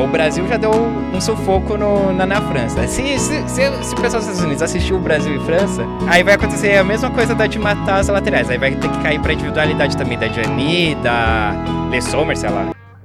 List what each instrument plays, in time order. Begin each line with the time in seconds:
Already playing: fretless electric bass C#2, steel-string acoustic guitar C#3 E3 B3 C#4 G#4, harmonium E4 C#5 B5, clean electric guitar G#4
0.33 steel-string acoustic guitar E3 B3 C#4 G#4, clean electric guitar C#5, tambourine
0.74 steel-string acoustic guitar C#3 E3 B3 C#4 G#4, clap
0.98 steel-string acoustic guitar B3 C#4 G#4
1.14 fretless electric bass G#1, steel-string acoustic guitar E3 B3 C#4 G#4, clean electric guitar C#5, tambourine
1.39 steel-string acoustic guitar B3 C#4 G#4
1.55 fretless electric bass C#2, kick
1.79 steel-string acoustic guitar B3 C#4 G#4
1.95 steel-string acoustic guitar E3 B3 C#4 G#4, tambourine
2.20 steel-string acoustic guitar B3 C#4 G#4
2.35 steel-string acoustic guitar C#3 E3 B3 C#4 G#4, clean electric guitar G#4, clap
2.75 fretless electric bass B1, steel-string acoustic guitar F#3 A3 D#4 F#4, harmonium D#4 B4 A5, kick, tambourine, crash
3.16 fretless electric bass B1, steel-string acoustic guitar B2 F#3 A3 D#4 F#4, clean electric guitar A4
3.57 steel-string acoustic guitar F#3 A3 D#4 F#4, tambourine
3.82 clean electric guitar B4
3.97 steel-string acoustic guitar B2 F#3 A3 D#4 F#4, clap
4.22 steel-string acoustic guitar A3 D#4 F#4
4.37 fretless electric bass A1, steel-string acoustic guitar F#3 A3 D#4 F#4, harmonium C#5, clean electric guitar D#5, tambourine
4.63 steel-string acoustic guitar A3 D#4 F#4
4.79 fretless electric bass B1, kick
5.03 steel-string acoustic guitar A3 D#4 F#4
5.19 steel-string acoustic guitar F#3 A3 D#4 F#4, clean electric guitar C#5, tambourine
5.43 steel-string acoustic guitar A3 D#4 F#4
5.59 steel-string acoustic guitar B2 F#3 A3 D#4 F#4, clean electric guitar B4, clap
6.00 fretless electric bass B1, steel-string acoustic guitar F#3 A3 D#4 F#4, tambourine
6.40 fretless electric bass C#2, steel-string acoustic guitar C#3 E3 B3 C#4 G#4, harmonium E4 B5, clean electric guitar G#4, kick
6.81 steel-string acoustic guitar E3 B3 C#4 G#4, clean electric guitar C#5, tambourine
7.21 steel-string acoustic guitar C#3 E3 B3 C#4 G#4, clap
7.46 steel-string acoustic guitar B3 C#4 G#4
7.62 fretless electric bass G#1, steel-string acoustic guitar E3 B3 C#4 G#4, clean electric guitar C#5, tambourine
7.86 steel-string acoustic guitar B3 C#4 G#4
8.02 fretless electric bass C#2, kick
8.26 steel-string acoustic guitar B3 C#4 G#4
8.42 steel-string acoustic guitar E3 B3 C#4 G#4, tambourine
8.66 steel-string acoustic guitar B3 C#4 G#4
8.82 steel-string acoustic guitar C#3 E3 B3 C#4 G#4, clean electric guitar G#4, clap
9.23 fretless electric bass F#1, steel-string acoustic guitar E3 A3 C#4 F#4, harmonium F#4 E5 A5, kick, tambourine
9.48 steel-string acoustic guitar E3 A3 C#4 F#4
9.64 fretless electric bass F#1, steel-string acoustic guitar F#2 C#3 E3 A3 C#4 F#4, clean electric guitar A4
10.04 steel-string acoustic guitar E3 A3 C#4 F#4, tambourine
10.29 clean electric guitar A4
10.45 steel-string acoustic guitar F#2 C#3 E3 A3 C#4 F#4, clap
10.69 steel-string acoustic guitar E3 A3 C#4 F#4
10.85 fretless electric bass E1, steel-string acoustic guitar E3 A3 C#4 F#4, clean electric guitar C#5, tambourine
11.10 steel-string acoustic guitar E3 A3 C#4 F#4
11.26 fretless electric bass E1, steel-string acoustic guitar E3 B3 E4 G#4, harmonium G#4 B5, kick
11.50 steel-string acoustic guitar B3 E4 G#4
11.66 steel-string acoustic guitar E3 B3 E4 G#4, clean electric guitar B4, tambourine
11.91 steel-string acoustic guitar B3 E4 G#4
12.06 steel-string acoustic guitar E3 B3 E4 G#4, clean electric guitar G#4, clap
12.48 fretless electric bass B1, steel-string acoustic guitar E3 B3 E4 G#4, tambourine